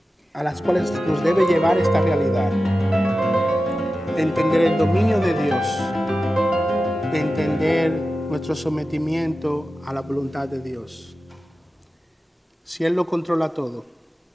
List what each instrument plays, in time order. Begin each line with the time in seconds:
0.51 nylon-string guitar F2
0.64 nylon-string guitar G#3 C4 F4
0.78 nylon-string guitar G#3 C4 F4
0.93 nylon-string guitar C3, harp G#4
1.06 nylon-string guitar G#3 C4 F4
1.20 nylon-string guitar G#3 C4 F4
1.26 harp C#5
1.36 nylon-string guitar C3
1.40 harp C5
1.48 nylon-string guitar G3 C4 E4
1.56 harp A#4
1.64 nylon-string guitar G3 C4 E4
1.69 harp A#4
1.79 nylon-string guitar G2
1.84 harp C5
1.94 nylon-string guitar G3 C4 E4
2.07 nylon-string guitar G3 C4 E4
2.21 nylon-string guitar G2
2.35 nylon-string guitar G3 A#3 C#4
2.50 nylon-string guitar G3 A#3 C#4
2.65 nylon-string guitar G2, harp A#4
2.80 nylon-string guitar G3 A#3 C#4
2.92 nylon-string guitar G3 A#3 C#4, harp E5
3.05 harp C#5
3.09 nylon-string guitar A#2
3.18 nylon-string guitar F3, harp C5
3.22 nylon-string guitar A#3 C#4
3.33 nylon-string guitar F3 A#3 C#4, harp C5
3.48 nylon-string guitar F2, harp C#5
3.66 nylon-string guitar F3 A#3 C#4
3.78 nylon-string guitar F3 A#3 C#4
3.93 nylon-string guitar F2
4.07 nylon-string guitar F3 G#3 C4
4.20 nylon-string guitar F3 G#3 C4
4.36 nylon-string guitar C3, harp C5
4.50 nylon-string guitar F3 G#3 C4
4.65 nylon-string guitar F3 G#3 C4, harp F5
4.80 nylon-string guitar G2
4.94 nylon-string guitar F3 G3 B3
5.08 nylon-string guitar F3 G3 B3
5.22 nylon-string guitar D3, harp D5
5.36 nylon-string guitar F3 G3 B3
5.49 nylon-string guitar F3 G3 B3, harp G5
5.63 nylon-string guitar C3
5.78 nylon-string guitar G3 C4 E4
5.93 nylon-string guitar G3 C4 E4
6.07 nylon-string guitar G2, harp G4
6.22 nylon-string guitar G3 C4 E4
6.36 nylon-string guitar G3 C4 E4, harp C5
6.52 nylon-string guitar F2, harp F5
6.68 nylon-string guitar G#3 C4 F4
6.84 nylon-string guitar G#3 C4 F4
7.03 nylon-string guitar C3
7.20 nylon-string guitar G#3 C4 F4
7.37 nylon-string guitar G#3 C4 F4
7.45 nylon-string guitar F2
7.50 nylon-string guitar C3
7.54 nylon-string guitar F3
7.60 nylon-string guitar C4
7.64 nylon-string guitar G#4
7.70 nylon-string guitar F5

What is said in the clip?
a las cuales nos debe llevar esta realidad, de entender el dominio de Dios, de entender nuestro sometimiento a la voluntad de Dios. Si Él lo controla todo,